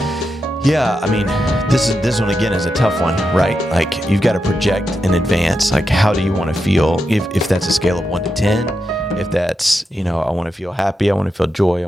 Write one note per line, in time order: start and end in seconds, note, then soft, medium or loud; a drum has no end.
0.00 0.81 D#2 medium
0.00 0.21 G3 medium
0.00 0.35 A#3 medium
0.00 0.20 C#4 medium
0.00 0.20 G4 medium
0.00 0.35 A#4 medium
0.00 0.35 A#5 medium
0.00 cowbell medium
0.00 high conga soft
0.00 low conga medium
0.00 maracas soft
0.21 muted nylon-string guitar stroke medium
0.21 cowbell loud
0.21 high conga soft
0.21 maracas medium
0.43 0.77 C#4 medium
0.43 0.77 C#5 medium
0.43 0.78 C#6 medium
0.43 high conga soft
0.43 maracas soft
0.62 1.03 D#3 soft
0.62 1.05 G3 medium
0.62 1.05 C#4 soft
0.62 1.06 G4 medium
0.62 cowbell medium
0.62 high conga soft
0.62 maracas medium
0.85 1.03 G#4 medium
0.85 1.03 G#5 medium
0.85 1.03 G#6 medium
0.85 cowbell medium
0.85 high conga medium
0.85 maracas soft
1.04 1.15 G#1 medium
1.04 1.68 D#3 medium
1.04 1.68 G#3 medium
1.04 1.24 G#3 medium
1.04 1.29 G#3 medium
1.04 1.68 B3 medium
1.04 1.69 D#4 medium
1.04 1.67 G#4 medium
1.04 1.24 G#4 medium
1.04 1.28 B4 medium
1.04 1.24 G#5 medium
1.04 cowbell medium
1.04 high conga soft
1.04 maracas medium
1.16 1.66 G#1 medium
1.27 1.70 B3 medium
1.27 1.62 B3 medium
1.27 1.62 B4 medium
1.27 1.69 D#5 loud
1.27 1.63 B5 medium
1.27 high conga soft
1.27 maracas soft
1.47 cowbell medium
1.47 high conga loud
1.47 maracas medium
1.68 2.50 G#1 medium
1.68 1.89 G#3 medium
1.68 2.12 G#3 medium
1.68 1.90 B3 medium
1.68 2.04 D#4 medium
1.68 1.90 D#4 medium
1.68 1.89 G#4 medium
1.68 2.14 C#5 loud
1.68 2.04 D#5 medium
1.68 2.04 D#6 medium
1.68 high conga soft
1.68 maracas soft
1.90 muted nylon-string guitar stroke medium
1.90 cowbell loud
1.90 high conga soft
1.90 maracas medium
2.11 2.77 G#3 medium
2.11 2.47 G#4 medium
2.11 2.78 B4 loud
2.11 2.47 G#5 medium
2.11 2.47 G#6 medium
2.11 high conga soft
2.11 maracas soft
2.32 2.74 G#3 soft
2.32 2.74 B3 medium
2.32 2.75 D#4 medium
2.32 2.75 G#4 medium
2.32 cowbell medium
2.32 high conga medium
2.32 maracas medium
2.54 2.89 C#4 medium
2.54 2.89 C#5 medium
2.54 2.89 C#6 medium
2.54 cowbell medium
2.54 high conga medium
2.54 maracas soft
2.74 2.85 D#2 medium
2.74 3.37 D#3 medium
2.74 3.38 G3 medium
2.74 2.99 A#3 medium
2.74 3.38 C#4 medium
2.74 3.36 G4 medium
2.74 2.99 D#5 loud
2.74 cowbell medium
2.74 high conga soft
2.74 maracas medium
2.86 3.36 D#2 medium
2.96 3.31 G3 medium
2.96 3.20 C#4 medium
2.96 3.31 G4 medium
2.96 3.21 E5 loud
2.96 3.31 G5 medium
2.96 high conga soft
2.96 maracas soft
3.18 3.41 A#3 medium
3.18 3.42 D#5 loud
3.18 cowbell medium
3.18 high conga loud
3.18 maracas medium
3.37 4.19 D#2 loud
3.37 3.58 G3 medium
3.37 3.74 A#3 medium
3.37 4.03 A#3 medium
3.37 3.58 C#4 medium
3.37 3.58 G4 medium
3.37 3.74 A#4 medium
3.37 4.03 C#5 loud
3.37 3.74 A#5 medium
3.37 cowbell medium
3.37 high conga soft
3.37 low conga medium
3.37 maracas soft
3.58 muted nylon-string guitar stroke medium
3.58 cowbell loud
3.58 high conga soft
3.58 maracas medium
3.81 4.16 C#4 medium
3.81 4.16 C#5 medium
3.81 4.16 C#6 medium
3.81 high conga soft
3.81 maracas soft
4.01 4.42 D#3 soft
4.01 4.43 G3 medium
4.01 4.44 C#4 medium
4.01 4.44 G4 medium
4.01 cowbell medium
4.01 high conga soft
4.01 maracas medium
4.23 4.41 G#4 medium
4.23 4.41 G#5 medium
4.23 4.41 G#6 medium
4.23 cowbell medium
4.23 high conga medium
4.23 maracas soft
4.44 4.55 G#1 loud
4.44 5.07 D#3 medium
4.44 5.07 G#3 medium
4.44 4.62 G#3 medium
4.44 5.07 B3 medium
4.44 5.07 D#4 medium
4.44 4.62 G#4 medium
4.44 5.06 G#4 medium
4.44 4.63 G#5 medium
4.44 cowbell loud
4.44 high conga soft
4.44 maracas medium
4.55 5.05 G#1 medium
4.66 5.01 B3 medium
4.66 5.01 B4 medium
4.66 5.01 B5 medium
4.66 high conga soft
4.66 maracas soft
4.87 cowbell medium
4.87 high conga loud
4.87 maracas medium
5.07 5.89 G#1 medium
5.07 5.28 G#3 medium
5.07 5.28 B3 medium
5.07 5.28 D#4 medium
5.07 5.43 D#4 medium
5.07 5.28 G#4 medium
5.07 5.43 D#5 medium
5.07 5.43 D#6 medium
5.07 high conga soft
5.07 maracas soft
5.29 muted nylon-string guitar stroke medium
5.29 cowbell loud
5.29 high conga soft
5.29 maracas medium
5.51 5.85 G#4 medium
5.51 5.86 G#5 medium
5.51 5.86 G#6 medium
5.51 high conga soft
5.51 maracas soft
5.70 6.12 G#3 soft
5.70 6.13 B3 medium
5.70 6.13 D#4 medium
5.70 6.14 G#4 medium
5.70 cowbell medium
5.70 high conga medium
5.70 maracas medium
5.93 6.28 C#4 medium
5.93 6.28 C#5 medium
5.93 6.28 C#6 medium
5.93 cowbell medium
5.93 high conga medium
5.93 maracas soft
6.13 6.24 D#2 loud
6.13 6.76 D#3 medium
6.13 6.76 G3 medium
6.13 6.76 C#4 medium
6.13 6.75 G4 medium
6.13 cowbell medium
6.13 high conga soft
6.13 maracas medium
6.24 6.75 D#2 medium
6.35 6.70 G3 medium
6.35 6.70 G4 medium
6.35 6.70 G5 medium
6.35 high conga soft
6.35 maracas soft
6.56 cowbell medium
6.56 high conga loud
6.56 maracas medium
6.76 7.58 D#2 medium
6.76 6.97 G3 medium
6.76 7.12 A#3 medium
6.76 6.97 C#4 medium
6.76 6.97 G4 medium
6.76 7.12 A#4 medium
6.76 7.12 A#5 medium
6.76 cowbell medium
6.76 high conga soft
6.76 low conga medium
6.76 maracas soft
6.98 muted nylon-string guitar stroke medium
6.98 cowbell loud
6.98 high conga soft
6.98 low conga medium
6.98 maracas medium
7.19 7.54 C#4 medium
7.19 7.54 C#5 medium
7.19 7.54 C#6 medium
7.19 high conga soft
7.19 maracas soft
7.40 7.80 D#3 soft
7.40 7.82 G3 soft
7.40 7.83 C#4 medium
7.40 7.83 G4 soft
7.40 cowbell medium
7.40 high bongo loud
7.40 high conga soft
7.40 maracas medium
7.55 high bongo medium
7.62 7.79 G#4 medium
7.62 7.79 G#5 medium
7.62 7.80 G#6 medium
7.62 cowbell medium
7.62 high conga medium
7.62 maracas soft
7.70 low bongo loud
7.82 8.13 G#1 medium
7.82 8.45 D#3 medium
7.82 8.46 G#3 medium
7.82 8.46 B3 medium
7.82 8.46 D#4 medium
7.82 8.45 G#4 medium
7.82 high bongo medium
7.82 high conga soft
8.04 high bongo soft
8.04 high conga soft
8.14 8.48 G#1 medium
8.26 high bongo medium
8.26 high conga medium
8.46 8.67 D#2 medium
8.46 8.66 G#3 medium
8.46 8.67 B3 medium
8.46 8.67 D#4 medium
8.46 8.67 G#4 medium
8.46 8.67 B4 medium
8.46 high bongo soft
8.46 high conga soft
8.67 8.98 G#1 medium
8.67 8.88 C#5 medium
8.67 muted nylon-string guitar stroke medium
8.67 high bongo medium
8.67 high conga soft
8.89 9.35 D#5 loud
8.89 high bongo soft
8.89 high conga soft
9.00 9.30 G#1 medium
9.10 9.35 G#3 soft
9.10 9.35 B3 soft
9.10 9.35 D#4 soft
9.10 9.35 G#4 soft
9.10 high bongo soft
9.10 low bongo medium
9.10 high conga medium
9.31 9.35 C#2 medium